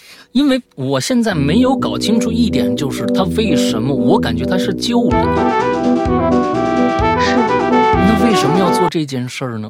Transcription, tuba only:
1.31 E2
1.78 B1
2.26 E2
2.73 B1
3.20 E2
3.69 B1
4.16 E2
4.63 B1
5.12 E2
5.60 B1
6.06 E2
6.53 B1
6.99 E2
7.47 B1
7.93 E2
8.40 B1

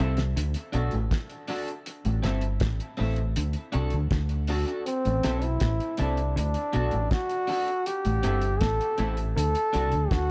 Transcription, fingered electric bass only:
0.00 C2
0.37 D2
0.75 B1
0.94 A1
2.06 A1
2.25 G1
2.62 A1
3.01 A1
3.38 D2
3.75 C2
3.94 D2
4.11 D2
5.07 A1
5.26 B1
5.62 A1
6.01 C2
6.38 D2
6.76 B1
6.95 A1
8.06 A1
8.25 G1
8.62 A1
9.00 A1
9.37 D2
9.76 C2
9.95 D2
10.12 D2

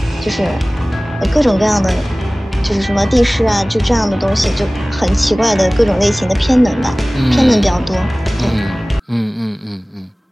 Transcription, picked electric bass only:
Already playing: E1
0.28 E1
0.61 E1
0.92 E1
1.25 E1
1.56 E1
1.89 F#1
2.20 G1
2.53 G1
2.84 G1
3.17 G1
3.47 G1
3.80 G1
4.11 G1
4.44 C#2
4.76 D2
5.08 D2
5.40 D2
5.71 D2
6.03 D2
6.35 D2
6.67 D2
6.99 D2
7.30 D2
7.63 A1
7.93 A1
8.26 A1
8.58 A1
8.90 A1

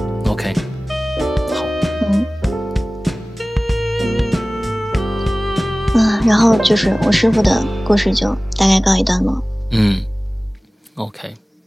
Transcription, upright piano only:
Already playing: G3 C4 F4 A4
1.17 C4 D#4 F#4 A4
1.48 C4 D#4 F#4
1.52 C5
2.42 G3 C4 F4 G#4
2.52 A4
3.99 G3 A#3 C4 F4
4.92 G3 C4 F4 A4
6.49 G3 C4 F4 A#4
6.60 C5
7.37 G3
7.42 C4
7.47 F4
7.52 A4

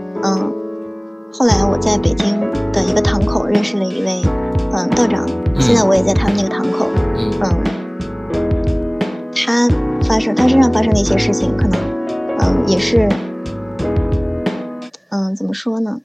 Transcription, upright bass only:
1.51 F#1
2.06 G#1
2.54 G#1
2.88 E1
4.24 B1
4.92 E2
5.47 B1
5.61 A1
5.80 muted upright bass stroke
5.95 G#1
6.97 F#1
7.51 G#1
8.00 G#1
8.33 E1
9.70 B1
10.38 E2
10.92 B1
11.07 A1
11.27 muted upright bass stroke
11.41 G#1
12.42 F#1
12.97 G#1
13.45 G#1
13.79 E1

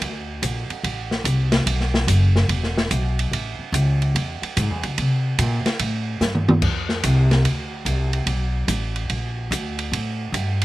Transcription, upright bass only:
0.01 D2
0.42 A#1
0.70 muted upright bass stroke
0.83 A1
1.24 C2
1.66 B1
2.07 F#1
2.49 E1
2.91 B1
3.31 A1
3.59 muted upright bass stroke
3.72 C#2
4.15 E2
4.42 muted upright bass stroke
4.57 G#2
4.70 E2
4.84 C#2
4.98 C3
5.39 A#2
5.66 muted upright bass stroke
5.80 A2
6.21 G2
6.62 F2
7.04 C2
7.44 D2
7.85 C2
8.26 B1
8.68 A1
9.10 A#1
9.51 D2
9.92 A2
10.32 G2

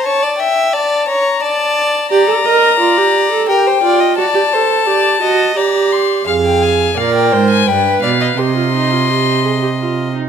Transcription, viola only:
2.11 G4
2.28 A4
2.45 A#4
2.80 F4
2.97 G4
3.31 A4
3.48 G4
3.82 F4
4.17 F#4
4.34 G4
4.53 A4
4.87 G4
5.22 F#4
5.56 G4
6.27 G#4
6.97 A#4
7.68 B4
8.39 G4
8.56 F4
8.74 D#4
8.92 F4
9.09 G4
9.45 G#4
9.62 G4
9.79 F4
10.15 D#4

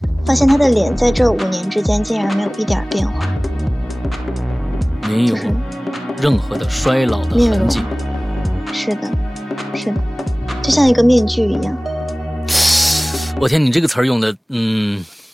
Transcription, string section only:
0.04 D#3
0.12 A#3
0.39 D#4
0.70 F#4
3.67 B2
3.90 F#3
4.53 C#4
4.89 D#4
7.31 C#3
7.64 G#3
7.84 F#4
10.94 D#3
11.37 A#3

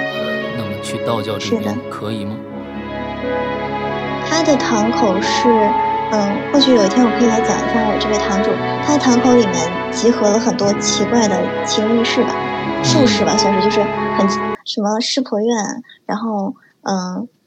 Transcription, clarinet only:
3.23 B4
3.56 G#4
3.90 F#4
4.58 E4
5.24 F#4
5.58 G#4
5.91 A4
6.54 E4
6.88 G#4
7.21 A4
7.54 F#4
7.88 G#4
8.22 A4
8.56 F#4
10.63 G#4
11.31 B4
11.64 G#4
11.97 F#4
12.65 E4
12.97 G#4
13.96 F#4

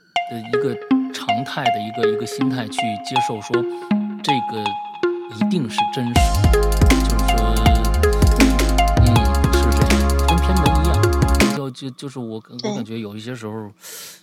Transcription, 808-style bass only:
6.16 G#1
6.35 G#2
6.44 G#1
6.82 G#1
7.19 G1
7.42 G#1
7.66 G#1
7.94 D#2
8.08 G#1
8.22 G#1
8.97 G#2
9.16 C#2
9.44 C#2
9.82 C#2
10.66 C#2
10.94 G#2
11.08 C#2
11.22 C#2

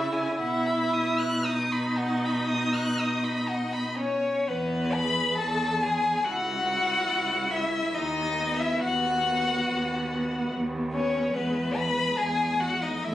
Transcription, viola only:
Already playing: E4
0.37 E4
1.44 D#4
4.95 G#4
5.84 G#4
6.27 E4
6.69 E4
7.52 E4
8.39 B3
9.25 B3
10.11 B3
10.93 B3
11.34 G#3
11.76 G#3
12.61 G#3
13.03 A3

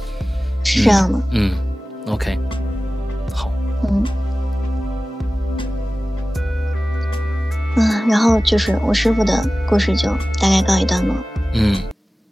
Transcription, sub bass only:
Already playing: D1
0.21 C2
2.13 C2
2.51 C2
2.74 G1
3.28 C2
4.82 G1
5.20 C2
5.59 G1
6.36 D2
8.28 D2
8.67 D2
8.89 A1
9.44 D2
10.97 A1
11.36 D2
11.74 D1

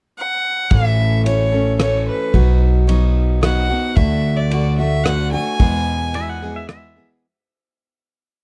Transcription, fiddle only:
0.18 F#5
0.71 E5
1.26 C#5
1.81 C#5
2.09 B4
3.44 F#5
3.96 E5
4.36 D5
4.77 E5
5.04 F#5
5.32 G#5

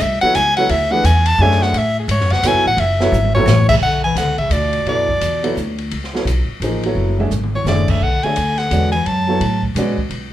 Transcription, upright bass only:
0.00 C2
0.22 muted upright bass stroke
0.35 C#2
0.69 D2
1.04 E2
1.38 F#2
1.73 A2
2.08 G#2
2.20 F#2
2.32 C#2
2.43 F#2
2.54 C#2
2.66 A1
2.77 F#1
3.12 G#1
3.46 A1
3.81 B1
4.15 C#2
4.50 D2
4.85 F#2
5.21 E2
5.56 D2
5.92 C#2
6.25 B1
6.48 muted upright bass stroke
6.60 A1
6.95 F#1
7.31 G#1
7.65 F#1
8.01 B1
8.24 muted upright bass stroke
8.37 D2
8.71 E2
9.06 F#2
9.40 A2
9.74 B2
9.98 muted upright bass stroke
10.09 B1

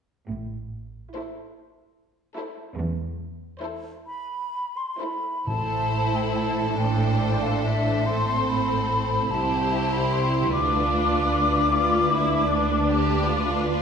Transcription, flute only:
4.07 B5
4.77 C6
5.00 B5
5.47 A5
6.16 G5
6.37 A5
6.79 G5
7.43 F5
7.64 E5
8.06 C6
8.48 B5
9.31 A5
9.93 B5
10.12 C6
10.52 D6

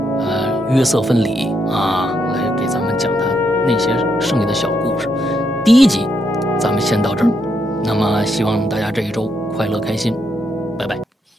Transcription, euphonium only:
Already playing: C#3
0.62 C#3
1.35 E3
2.06 D#3
2.42 C#3
3.52 F#3
4.27 E3
5.04 C#3
5.80 D#3
7.41 E3
9.09 E3
9.97 E3
10.81 D#3

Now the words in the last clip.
呃约瑟芬里啊，来给咱们讲他那些剩下的小故事。第一集咱们先到这儿，那么希望大家这一周快乐开心。拜拜，